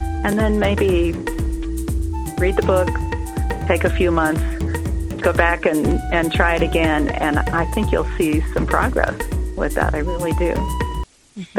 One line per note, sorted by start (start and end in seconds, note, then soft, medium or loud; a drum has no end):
0.00 0.16 E2 medium
0.00 0.36 G5 loud
0.00 shaker soft
0.15 0.25 B1 medium
0.15 0.27 A4 medium
0.28 high conga medium
0.28 shaker medium
0.39 0.47 G4 medium
0.39 kick loud
0.39 shaker medium
0.54 shaker soft
0.64 1.09 E2 medium
0.64 high conga loud
0.64 low conga loud
0.78 0.84 D#4 medium
0.78 cross-stick medium
0.78 high conga medium
0.78 shaker medium
0.89 1.02 E4 medium
0.89 kick loud
0.89 low conga loud
0.89 shaker medium
1.02 1.13 G4 medium
1.02 shaker soft
1.13 low conga loud
1.27 1.65 E1 medium
1.27 1.37 E4 medium
1.27 cross-stick loud
1.27 shaker medium
1.39 1.51 E4 medium
1.39 kick loud
1.39 low conga medium
1.39 shaker medium
1.53 shaker soft
1.63 1.83 B1 loud
1.63 1.76 A4 medium
1.77 shaker medium
1.88 2.14 E2 loud
1.88 1.95 G4 medium
1.88 kick loud
1.88 shaker medium
2.02 shaker soft
2.13 2.23 B1 medium
2.13 2.28 A5 loud
2.26 2.33 D#4 medium
2.26 2.64 G5 loud
2.26 high conga medium
2.26 shaker medium
2.38 2.50 E4 loud
2.38 kick loud
2.38 shaker medium
2.51 2.62 G4 medium
2.51 shaker soft
2.62 3.08 E2 medium
2.62 3.25 A5 loud
2.62 high conga loud
2.62 low conga loud
2.75 2.86 E4 medium
2.75 high conga medium
2.75 shaker medium
2.87 kick loud
2.87 cross-stick medium
2.87 shaker medium
3.01 high conga medium
3.01 shaker soft
3.12 3.22 E2 medium
3.12 3.25 A4 medium
3.12 kick medium
3.12 cross-stick medium
3.25 3.77 G5 loud
3.25 shaker medium
3.37 3.44 G4 medium
3.37 kick loud
3.37 shaker medium
3.50 cross-stick medium
3.50 low conga loud
3.50 shaker soft
3.61 4.13 E2 medium
3.61 high conga medium
3.75 3.81 D#4 medium
3.75 4.11 E5 medium
3.75 shaker medium
3.86 3.99 E4 loud
3.86 kick loud
3.86 shaker medium
3.99 4.11 G4 medium
3.99 shaker soft
4.11 4.21 B1 medium
4.11 4.58 E5 medium
4.24 4.35 E4 medium
4.24 high conga medium
4.24 shaker medium
4.36 4.48 E4 medium
4.36 kick loud
4.36 shaker medium
4.50 shaker soft
4.60 5.06 E2 medium
4.60 4.73 A4 medium
4.60 high conga loud
4.60 low conga medium
4.74 cross-stick medium
4.74 high conga medium
4.74 shaker medium
4.85 4.93 G4 medium
4.85 kick loud
4.85 low conga loud
4.85 shaker medium
5.00 shaker soft
5.11 5.22 G4 medium
5.11 low conga loud
5.24 5.33 E2 medium
5.24 5.34 E5 loud
5.24 cross-stick medium
5.24 shaker medium
5.35 5.47 B4 medium
5.35 kick loud
5.35 low conga medium
5.35 shaker medium
5.48 5.55 D#4 loud
5.48 shaker soft
5.73 5.84 G4 medium
5.73 shaker medium
5.85 6.11 B1 loud
5.85 5.97 D#4 medium
5.85 6.20 F#5 loud
5.85 kick loud
5.85 mid tom loud
5.85 shaker medium
5.99 shaker soft
6.09 6.20 F#1 medium
6.09 6.22 A4 medium
6.23 6.57 F#5 medium
6.23 high conga medium
6.23 shaker medium
6.34 6.42 F#4 medium
6.34 kick loud
6.34 shaker medium
6.49 shaker soft
6.59 7.04 B1 medium
6.59 6.82 F#5 medium
6.59 high conga loud
6.59 low conga loud
6.72 6.79 D#4 medium
6.72 high conga medium
6.72 shaker medium
6.84 6.97 D#4 loud
6.84 7.10 D#5 medium
6.84 kick loud
6.84 cross-stick medium
6.84 shaker medium
6.97 7.08 F#4 medium
6.97 high conga medium
6.97 shaker soft
7.09 7.19 B1 medium
7.09 7.60 F#5 loud
7.09 kick medium
7.09 cross-stick medium
7.22 7.32 D#4 medium
7.22 shaker medium
7.34 7.46 D#4 medium
7.34 kick loud
7.34 shaker medium
7.47 cross-stick medium
7.47 mid tom medium
7.47 low conga loud
7.47 shaker soft
7.58 8.10 B1 medium
7.58 7.71 A4 medium
7.58 8.08 A5 loud
7.58 high conga medium
7.72 shaker medium
7.83 7.91 F#4 medium
7.83 kick loud
7.83 mid tom medium
7.83 shaker medium
7.97 shaker soft
8.08 8.18 F#1 medium
8.21 8.28 D#4 medium
8.21 high conga medium
8.21 shaker medium
8.33 8.45 D#4 loud
8.33 kick loud
8.33 shaker medium
8.46 8.57 F#4 medium
8.46 shaker soft
8.57 9.03 B1 medium
8.57 high conga loud
8.57 low conga loud
8.71 8.81 D#4 medium
8.71 cross-stick medium
8.71 high conga medium
8.71 shaker medium
8.82 8.94 D#4 medium
8.82 kick loud
8.82 low conga loud
8.82 shaker medium
8.96 shaker soft
9.07 9.20 A4 medium
9.07 low conga loud
9.20 9.29 F#1 medium
9.20 cross-stick medium
9.20 shaker medium
9.32 9.39 F#4 medium
9.32 kick loud
9.32 low conga medium
9.32 shaker medium
9.46 shaker soft
9.57 9.76 F#1 loud
9.70 9.76 D#4 medium
9.70 shaker medium
9.81 10.08 B1 loud
9.81 9.94 D#4 loud
9.81 kick loud
9.81 mid tom medium
9.81 shaker medium
9.95 10.06 F#4 medium
9.95 shaker soft
10.06 10.16 F#1 medium
10.06 10.19 B5 loud
10.19 10.30 D#4 medium
10.19 10.53 A5 loud
10.19 high conga medium
10.19 shaker medium
10.31 10.43 D#4 medium
10.31 kick loud
10.31 shaker medium
10.45 shaker soft
10.55 11.01 B1 medium
10.55 10.68 A4 medium
10.55 11.04 B5 loud
10.55 high conga loud
10.55 low conga loud
10.68 high conga medium
10.68 shaker medium
10.80 10.88 F#4 medium
10.80 kick loud
10.80 cross-stick medium
10.80 shaker medium
10.94 high conga medium
10.94 shaker soft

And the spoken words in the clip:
and then maybe read the book, take a few months, go back and, and try it again, and I think you'll see some progress with that. I really do. Mm-hmm.